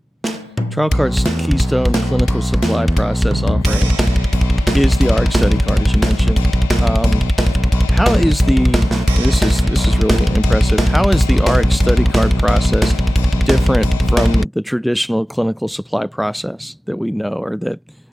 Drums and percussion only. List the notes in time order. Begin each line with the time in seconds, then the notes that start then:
0.24 snare
0.57 mid tom
0.91 kick, ride bell
1.17 kick
1.25 snare, ride bell
1.51 kick
1.60 kick, ride bell
1.85 kick
1.94 snare, ride bell
2.19 kick
2.28 kick, ride bell
2.54 kick
2.62 snare, ride bell
2.88 kick
2.97 kick, ride bell
3.22 kick
3.31 high tom
3.48 floor tom
3.65 kick, crash
3.73 kick
3.82 kick
3.90 kick
3.99 kick, snare, crash
4.07 kick
4.16 kick
4.24 kick
4.33 kick, crash
4.41 kick
4.50 kick
4.58 kick
4.67 kick, snare, crash
4.75 kick
4.84 kick
4.92 kick
5.01 kick, crash
5.09 kick
5.18 kick
5.26 kick
5.35 kick, snare, crash
5.43 kick
5.52 kick
5.60 kick
5.68 kick, crash
5.77 kick
5.85 kick
5.94 kick
6.02 kick, snare, crash
6.11 kick
6.19 kick
6.28 kick
6.36 kick, crash
6.45 kick
6.53 kick
6.62 kick
6.70 kick, snare, crash
6.79 kick
6.87 kick
6.96 kick
7.04 kick, crash
7.13 kick
7.21 kick
7.30 kick
7.38 kick, snare, crash
7.47 kick
7.55 kick
7.64 kick
7.72 kick, crash
7.81 kick
7.89 kick
7.97 kick
8.06 kick, snare, crash
8.14 kick
8.23 kick
8.31 kick
8.40 kick, crash
8.49 kick
8.57 kick
8.65 kick
8.74 kick, snare, crash
8.82 kick
8.91 snare
9.07 kick, crash
9.16 kick
9.25 kick
9.33 kick
9.42 kick, snare, crash
9.50 kick
9.59 kick
9.67 kick
9.76 kick, crash
9.84 kick
9.93 kick
10.01 kick
10.09 kick, snare, crash
10.18 kick
10.27 kick
10.35 kick
10.43 kick, crash
10.52 kick
10.61 kick
10.70 kick
10.78 kick, snare, crash
10.87 kick
10.95 kick
11.04 kick
11.12 kick, crash
11.21 kick
11.29 kick
11.38 kick
11.46 kick, snare, crash
11.55 kick
11.63 kick
11.72 kick
11.80 kick, crash
11.89 kick
11.97 kick
12.06 kick
12.14 kick, snare, crash
12.23 kick
12.31 kick
12.39 kick
12.48 kick, crash
12.56 kick
12.65 kick
12.73 kick
12.82 kick, snare, crash
12.90 kick
12.99 kick
13.07 kick
13.16 kick, crash
13.24 kick
13.33 kick
13.41 kick
13.49 kick, snare, crash
13.58 kick
13.66 kick
13.75 kick
13.83 kick, crash
13.92 kick
14.00 kick
14.09 kick
14.17 kick, snare, crash
14.26 kick
14.34 kick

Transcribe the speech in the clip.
TrialCard's Keystone clinical supply process offering is the RX study card, as you mentioned. Um, how is the this is this is really impressive. How is the RX study card process different from the traditional clinical supply process that we know or that